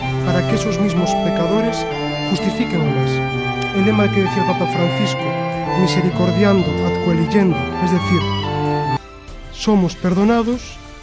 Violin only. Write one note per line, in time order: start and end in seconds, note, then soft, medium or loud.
0.02 0.10 G5 medium
0.25 0.50 E5 medium
0.49 0.98 D5 medium
0.96 1.69 E5 medium
1.67 1.92 G5 medium
1.91 2.40 F5 medium
2.38 2.65 E5 medium
2.63 2.86 F5 medium
2.86 4.28 G5 medium
4.26 4.51 A5 medium
4.49 4.74 G5 medium
4.73 5.21 F5 medium
5.19 5.65 G5 medium
5.65 5.88 A5 medium
5.88 5.96 F5 medium
6.11 6.59 E5 medium
6.57 7.27 F5 medium
7.27 7.35 A5 medium
7.50 7.73 G5 medium
7.74 7.97 A5 medium
7.98 8.22 C#6 medium
8.21 8.45 B5 medium
8.43 8.97 A5 medium